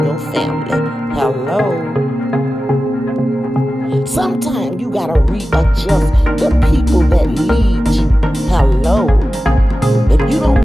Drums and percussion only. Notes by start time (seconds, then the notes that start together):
5.15 kick
5.28 mid tom, low bongo
5.40 open hi-hat
5.52 low bongo
5.64 kick
5.77 low bongo
5.89 open hi-hat
6.02 low bongo
6.13 kick
6.26 low bongo
6.38 open hi-hat
6.51 low bongo
6.63 kick
6.75 low bongo
6.87 open hi-hat, mid tom
7.00 low bongo
7.12 kick
7.25 mid tom, low bongo
7.36 open hi-hat
7.49 low bongo
7.61 kick
7.74 low bongo
7.86 open hi-hat
7.98 low bongo
8.10 kick
8.23 low bongo
8.35 open hi-hat
8.48 low bongo
8.59 kick
8.72 low bongo
8.84 open hi-hat
8.97 low bongo
9.08 kick
9.21 mid tom, low bongo
9.33 open hi-hat
9.46 low bongo
9.58 kick
9.71 low bongo
9.82 open hi-hat
9.95 low bongo
10.07 kick
10.20 low bongo
10.31 open hi-hat
10.44 low bongo
10.56 kick